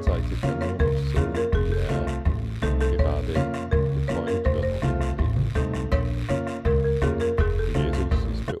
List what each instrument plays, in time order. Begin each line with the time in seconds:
Already playing: marimba C#5
0.07 upright bass A#1, bombo low, bombo rim, high conga, long guiro
0.43 upright bass F2, upright piano A#3 C#4 F4, marimba C#5, bombo rim, high conga, short guiro
0.61 marimba C#5, bombo rim, short guiro
0.79 upright bass C#2, marimba A#4, bombo low, bombo rim, high conga, low conga, long guiro
1.16 upright bass F2, upright piano A#3 C#4 F4, marimba G#4, bombo low, bombo rim, high conga, short guiro
1.35 marimba A#4, bombo rim, short guiro
1.52 upright bass F1, marimba G#4, bombo low, bombo rim, high conga, long guiro
1.72 marimba A4
1.89 upright bass C2, upright piano A3 C4 F4, bombo rim, high conga, short guiro
2.07 bombo rim, short guiro
2.25 upright bass A1, bombo low, bombo rim, high conga, low conga, long guiro
2.62 upright bass C2, upright piano A3 C4 D#4, marimba A4, bombo rim, high conga, short guiro
2.80 marimba A4, bombo rim, short guiro
2.99 upright bass A#1, marimba C#5, bombo low, bombo rim, high conga, long guiro
3.35 upright bass F2, upright piano A#3 C#4 F4, marimba C#5, bombo rim, high conga, short guiro
3.54 bombo rim, short guiro
3.71 upright bass C#2, marimba A#4, bombo low, bombo rim, high conga, low conga, long guiro
4.08 upright bass F2, upright piano A#3 C#4 F4, marimba C#5, bombo rim, high conga, short guiro
4.27 marimba A#4, bombo rim, short guiro
4.45 upright bass F1, marimba C5, bombo low, bombo rim, high conga, low conga, long guiro
4.63 marimba C5
4.82 upright bass C2, upright piano A3 C4 F4, bombo rim, high conga, short guiro
5.01 bombo rim, short guiro
5.18 upright bass A1, bombo low, bombo rim, high conga, low conga, long guiro
5.36 high conga
5.55 upright bass C2, upright piano A3 C4 D#4, marimba A4, bombo low, bombo rim, low conga, short guiro
5.74 bombo rim, low conga, short guiro
5.92 upright bass A#1, marimba C#5, bombo low, bombo rim, cowbell, high conga, long guiro
6.28 upright bass F2, upright piano A#3 C#4 F4, marimba C#5, bombo rim, high conga, short guiro
6.47 bombo rim, short guiro
6.65 upright bass C#2, marimba A#4, bombo low, bombo rim, cowbell, high conga, low conga, long guiro
6.84 marimba A#4
7.02 upright bass F2, upright piano A#3 C#4 F4, marimba G#4, bombo low, bombo rim, high conga, low timbale, short guiro
7.20 marimba A#4, bombo rim, short guiro
7.38 upright bass F1, marimba G#4, bombo low, bombo rim, cowbell, high conga, long guiro
7.59 marimba A4
7.74 upright bass C2, upright piano A3 C4 F4, bombo rim, high conga, short guiro
7.93 bombo rim, short guiro
8.11 upright bass A1, bombo low, bombo rim, cowbell, high conga, low conga, long guiro
8.48 upright bass C2, upright piano A3 C4 F4, marimba G#4, bombo rim, high conga, short guiro